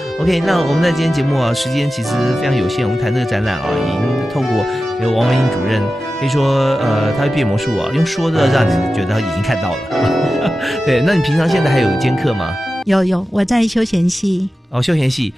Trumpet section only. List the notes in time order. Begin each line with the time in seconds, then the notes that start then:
Already playing: C5
0.39 G4
1.23 C5
2.04 D5
2.84 F#5
3.24 D5
3.44 D5
3.62 D5
4.41 A4
4.81 D5
5.02 C#5
5.20 B4
5.99 B4
6.78 G4
7.57 B4
7.96 D5
8.15 D5
8.35 C#5
9.12 E5
9.51 E5
9.71 C#5
9.90 E5
10.69 E5
11.09 A5
11.29 G#5
11.48 G5
12.27 G5